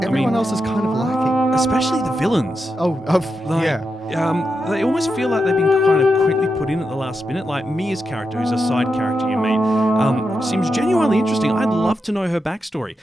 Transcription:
0.00 11.93 A2 soft
0.00 0.41 G3 medium
0.40 0.95 A3 medium
0.93 2.52 C4 loud
4.13 4.66 D4 medium
4.65 5.11 E4 medium
5.10 5.19 A4 soft
5.17 6.74 G4 loud
8.32 8.84 B3 medium
8.83 9.39 C4 medium
9.38 10.12 A3 loud
10.11 10.19 B3 medium
10.18 10.29 A3 medium
10.27 10.36 G3 medium
10.34 10.40 A3 medium
10.39 10.45 C4 medium
10.44 10.99 B3 medium
10.97 11.93 A3 medium

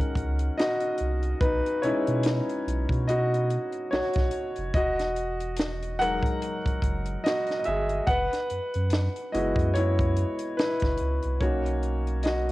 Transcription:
0.00 0.54 D#3 soft
0.00 0.54 G#3 soft
0.00 0.54 C#4 medium
0.00 0.59 F#4 medium
0.00 0.13 A#4 medium
0.00 0.58 D#5 medium
0.00 0.12 F#5 loud
0.00 closed hi-hat soft
0.15 0.50 C#2 medium
0.15 kick medium
0.15 closed hi-hat medium
0.39 closed hi-hat medium
0.58 1.38 F#4 medium
0.58 1.43 D#5 medium
0.58 snare loud
0.58 closed hi-hat medium
0.80 closed hi-hat soft
0.98 1.34 C2 medium
0.98 closed hi-hat medium
1.23 closed hi-hat soft
1.41 1.61 B1 loud
1.41 1.80 D#4 medium
1.41 1.79 B4 medium
1.41 kick loud
1.41 closed hi-hat medium
1.66 closed hi-hat medium
1.82 1.93 B2 soft
1.82 2.41 G#3 soft
1.82 2.41 C#4 medium
1.82 2.40 D#4 medium
1.82 2.62 E4 medium
1.82 2.61 C#5 medium
1.82 closed hi-hat medium
2.07 2.41 B2 loud
2.07 closed hi-hat soft
2.23 snare loud
2.23 closed hi-hat loud
2.49 closed hi-hat soft
2.67 2.86 B1 medium
2.67 closed hi-hat medium
2.89 3.58 B2 medium
2.89 kick medium
2.89 closed hi-hat soft
3.08 3.88 F#4 medium
3.08 3.87 D#5 medium
3.08 closed hi-hat medium
3.34 closed hi-hat soft
3.50 closed hi-hat medium
3.72 closed hi-hat medium
3.91 4.02 B1 soft
3.91 4.71 F#4 medium
3.91 4.76 C#5 medium
3.91 snare loud
3.91 closed hi-hat medium
4.13 4.30 B1 medium
4.13 kick medium
4.13 snare soft
4.13 closed hi-hat soft
4.31 closed hi-hat medium
4.56 4.71 F1 medium
4.56 closed hi-hat soft
4.74 6.19 E1 loud
4.74 5.96 F#4 medium
4.74 6.03 D#5 loud
4.74 kick loud
4.74 closed hi-hat medium
4.99 snare soft
4.99 closed hi-hat medium
5.16 closed hi-hat medium
5.40 closed hi-hat soft
5.57 snare loud
5.57 closed hi-hat medium
5.83 closed hi-hat soft
5.99 6.57 F#3 soft
5.99 6.58 G#3 soft
5.99 6.58 D#4 medium
5.99 7.21 A#4 medium
5.99 7.28 F#5 loud
5.99 closed hi-hat medium
6.23 kick medium
6.23 closed hi-hat soft
6.42 closed hi-hat medium
6.66 6.73 F#1 medium
6.66 kick medium
6.66 closed hi-hat soft
6.82 7.16 F#1 medium
6.82 kick medium
6.82 closed hi-hat medium
7.06 closed hi-hat medium
7.24 7.58 F#4 medium
7.24 7.58 D#5 loud
7.24 snare loud
7.24 closed hi-hat medium
7.47 snare soft
7.47 closed hi-hat soft
7.59 7.65 D#5 medium
7.64 8.00 G1 medium
7.64 8.05 G#4 medium
7.64 8.08 E5 medium
7.64 closed hi-hat medium
7.89 closed hi-hat soft
8.07 8.28 F#1 loud
8.07 9.29 B4 medium
8.07 9.36 F#5 loud
8.07 kick loud
8.07 closed hi-hat medium
8.33 snare soft
8.33 closed hi-hat medium
8.50 8.60 F#2 soft
8.50 closed hi-hat medium
8.74 9.08 F#2 medium
8.74 closed hi-hat soft
8.90 snare loud
8.90 closed hi-hat loud
9.16 closed hi-hat soft
9.32 9.53 F#1 loud
9.32 11.37 G#3 soft
9.32 11.37 B3 soft
9.32 9.75 E4 medium
9.32 9.72 F#4 medium
9.32 9.75 D#5 medium
9.32 closed hi-hat medium
9.56 10.25 F#2 medium
9.56 kick medium
9.56 closed hi-hat soft
9.74 10.54 E4 medium
9.74 10.60 C#5 medium
9.74 closed hi-hat medium
9.99 kick medium
9.99 closed hi-hat soft
10.17 closed hi-hat medium
10.39 closed hi-hat medium
10.57 11.20 E4 medium
10.57 11.19 B4 medium
10.57 snare loud
10.57 closed hi-hat medium
10.80 10.97 F#1 medium
10.80 kick medium
10.80 snare soft
10.80 closed hi-hat soft
10.98 11.20 C#2 medium
10.98 closed hi-hat medium
11.23 11.38 C2 medium
11.23 closed hi-hat soft
11.40 12.51 B1 medium
11.40 12.51 A#3 soft
11.40 12.51 C#4 soft
11.40 12.51 D#4 soft
11.40 12.21 F#4 medium
11.40 12.26 C#5 medium
11.40 kick medium
11.40 closed hi-hat medium
11.66 closed hi-hat soft
11.83 closed hi-hat medium
12.07 closed hi-hat soft
12.23 12.51 F#4 medium
12.23 12.51 D#5 medium
12.23 snare medium
12.23 closed hi-hat medium

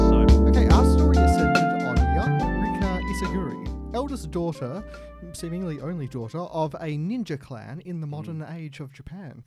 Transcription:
0.00 0.25 A1 loud
0.00 0.58 G3 medium
0.00 0.58 A#3 medium
0.00 0.58 C#4 medium
0.00 0.58 E4 medium
0.00 0.59 A4 loud
0.29 0.66 C#2 medium
0.29 kick medium
0.29 closed hi-hat medium
0.54 closed hi-hat soft
0.69 1.31 D2 loud
0.69 2.08 F3 medium
0.69 2.08 A3 medium
0.69 2.09 C4 medium
0.69 2.09 D4 medium
0.69 0.79 G#4 medium
0.69 kick loud
0.69 closed hi-hat medium
0.78 2.13 A4 loud
0.98 closed hi-hat soft
1.14 2.02 F5 medium
1.14 closed hi-hat medium
1.38 closed hi-hat soft
1.42 1.48 D2 soft
1.55 cross-stick loud
1.55 closed hi-hat medium
1.80 closed hi-hat soft
1.96 2.21 D2 medium
1.96 2.44 G5 medium
1.96 kick loud
1.96 cross-stick soft
1.96 closed hi-hat medium
2.22 2.39 D3 medium
2.22 closed hi-hat soft
2.39 2.64 G1 loud
2.39 3.11 F3 medium
2.39 3.12 G3 medium
2.39 3.12 B3 medium
2.39 3.12 D4 medium
2.39 3.13 G4 medium
2.39 2.83 A5 medium
2.39 closed hi-hat medium
2.65 2.74 B1 soft
2.65 closed hi-hat soft
2.81 3.43 B1 medium
2.81 3.64 B5 loud
2.81 kick loud
2.81 cross-stick soft
2.81 closed hi-hat medium
3.08 closed hi-hat medium
3.23 3.66 F3 medium
3.23 3.66 G3 medium
3.23 3.67 B3 medium
3.23 3.66 D4 medium
3.23 3.67 A4 medium
3.23 cross-stick loud
3.23 closed hi-hat medium
3.50 closed hi-hat soft
3.66 4.41 C2 medium
3.66 5.04 D#3 medium
3.66 5.05 A#3 medium
3.66 5.05 C4 medium
3.66 5.05 D4 medium
3.66 5.05 G4 medium
3.66 kick loud
3.66 closed hi-hat medium
3.91 closed hi-hat soft
4.08 closed hi-hat medium
4.36 closed hi-hat soft
4.52 5.33 D5 loud
4.52 closed hi-hat medium
4.76 5.29 A#1 medium
4.76 closed hi-hat soft
4.94 cross-stick loud
4.94 closed hi-hat medium
5.35 5.74 A#1 medium
5.35 5.66 D#5 loud
5.35 closed hi-hat medium
5.61 5.81 D5 loud
5.61 closed hi-hat soft
5.77 6.02 F1 loud
5.77 6.49 F3 medium
5.77 6.50 A3 medium
5.77 6.50 D4 medium
5.77 6.50 D#4 medium
5.77 5.86 F4 medium
5.77 7.05 C5 medium
5.77 closed hi-hat medium
5.86 6.54 G4 medium
6.03 6.19 A1 medium
6.03 closed hi-hat soft
6.21 closed hi-hat medium
6.46 6.61 A1 medium
6.46 closed hi-hat medium
6.62 6.87 C2 loud
6.62 7.34 G3 medium
6.62 7.34 A#3 medium
6.62 7.35 C4 medium
6.62 7.35 D#4 medium
6.62 7.35 A#4 medium
6.62 cross-stick medium
6.62 closed hi-hat medium
6.91 7.04 C2 loud
7.05 7.43 C3 loud
7.05 closed hi-hat medium
7.30 closed hi-hat soft

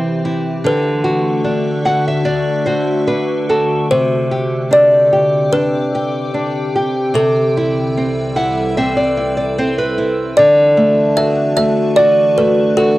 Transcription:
0.00 0.61 C3 medium
0.00 0.61 E3 medium
0.00 0.62 C4 medium
0.00 0.63 C4 medium
0.00 0.24 E4 medium
0.00 0.61 G4 medium
0.00 0.62 C5 medium
0.25 0.64 E4 medium
0.64 3.86 D3 medium
0.64 7.12 D3 medium
0.64 3.87 A3 medium
0.64 3.87 F#4 medium
0.64 3.05 B4 medium
1.04 1.84 F#4 medium
1.44 2.24 D4 medium
1.85 2.66 F#4 medium
1.85 2.04 F#5 medium
2.08 2.26 E5 medium
2.25 3.06 D4 medium
2.25 2.63 D5 medium
2.66 3.48 F#4 medium
2.66 3.05 C5 medium
3.07 3.87 D4 medium
3.07 3.46 B4 medium
3.49 3.89 F#4 medium
3.49 3.87 A4 medium
3.91 7.12 C3 medium
3.91 10.34 C4 medium
3.91 7.13 G4 medium
3.91 4.68 C5 medium
4.31 5.12 G4 medium
4.71 5.51 D4 medium
4.71 5.50 D5 medium
5.13 5.94 G4 soft
5.52 6.33 D4 medium
5.52 7.20 B4 medium
5.95 6.74 G4 medium
6.34 7.13 D4 medium
6.76 7.15 G4 medium
7.14 10.35 C2 medium
7.14 10.33 C3 medium
7.14 10.34 E3 medium
7.14 9.54 A4 medium
7.14 10.34 A4 medium
7.57 8.35 E4 medium
7.97 8.77 C4 soft
8.36 8.77 E4 soft
8.36 8.74 F#5 medium
8.77 9.57 C4 medium
8.77 8.96 E5 medium
8.97 9.34 D5 medium
9.17 9.97 E4 medium
9.37 9.56 D5 medium
9.58 10.35 C4 medium
9.58 9.77 C5 medium
9.78 10.34 B4 medium
9.98 10.36 E4 medium
10.37 12.98 D3 medium
10.37 12.98 E3 medium
10.37 12.98 D4 medium
10.37 12.98 F#4 medium
10.37 11.19 D5 medium
10.77 11.56 A3 medium
11.17 11.97 F#4 medium
11.17 11.56 E5 medium
11.57 12.37 A3 medium
11.57 11.75 E5 medium
11.96 12.76 F#4 medium
11.96 12.14 D5 loud
12.38 12.98 A3 medium
12.38 12.79 B4 medium
12.77 12.98 F#4 medium
12.77 12.98 A4 medium

